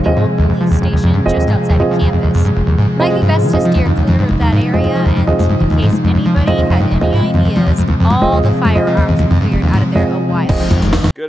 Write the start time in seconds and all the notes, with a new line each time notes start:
Already playing: C3 F3 G#3
0.05 D#2 C4 F4 G#4 D#5
0.17 G#2
0.38 D#2
0.49 F2
0.61 F3
0.71 D#2
0.82 F2
0.92 D#2
1.03 F2
1.14 G2
1.26 F1 C4 F4 G#4 D#5
1.36 D#2
1.47 G#2
1.69 D#2
1.79 F2 C4 F4 G#4 D#5
1.91 F3
2.01 D#2
2.13 F2
2.23 D#2
2.34 F2
2.45 G2
2.56 F1
2.66 D#2
2.78 G#2
2.99 C4 F4 G#4 D#5
3.10 G#3
3.21 G2
3.32 G#2
3.43 F3
3.53 F2 C4 D#4 F4 G#4 D#5, muted conga
3.65 F3
3.75 D#2, muted conga, high conga
3.86 F2, low conga
3.97 D#2
4.07 F2, muted conga, low conga
4.18 G2
4.29 F1, muted conga, high conga
4.40 D#2
4.52 G#2
4.62 muted conga
4.73 F2 C4 F4 G#4 D#5, high conga
4.84 F2, muted conga
4.95 F3
5.05 D#2
5.17 F2, muted conga
5.27 D#2 C4 F4 G#4 D#5
5.39 F2, muted conga
5.49 G2, high conga
5.60 F1, low conga
5.70 D#2, muted conga
5.82 G#2, low conga
5.93 muted conga
6.04 F2, high conga
6.14 F2
6.25 F3, muted conga
6.36 D#2
6.47 F2 C4 F4 G#4 D#5, muted conga, high conga
6.58 D#2
6.69 F2
6.80 G2, muted conga
6.91 F1
7.01 D#2 C4 F4 G#4 D#5, muted conga
7.13 G#2
7.22 high conga
7.34 F2, muted conga, low conga
7.45 F2
7.56 F3, muted conga, low conga
7.67 D#2
7.78 F2, high conga
7.88 D#2, muted conga
8.00 F2
8.10 G2, muted conga
8.21 F1 C4 F4 G#4 D#5, high conga
8.32 D#2
8.43 G#2, muted conga
8.65 F2, muted conga
8.75 F2 C4 F4 G#4 D#5
8.87 F3
8.97 D#2, muted conga, high conga
9.09 F2, low conga
9.19 D#2, muted conga
9.30 F2, low conga
9.41 G2
9.51 F1, muted conga, high conga
9.62 D#2
9.74 G#2, muted conga
9.95 F2 C4 F4 G#4 D#5, high conga
10.49 F1 F2 C3 F3 G#3 C4 D#4 F4 G#4 D#5, kick, closed hi-hat, crash, impact, muted conga
10.60 F3
10.70 D#2 F2, closed hi-hat, muted conga
10.82 F1 F2, closed hi-hat, high conga, low conga
10.93 D#2, snare, open hi-hat
11.04 F2, snare, muted conga, low conga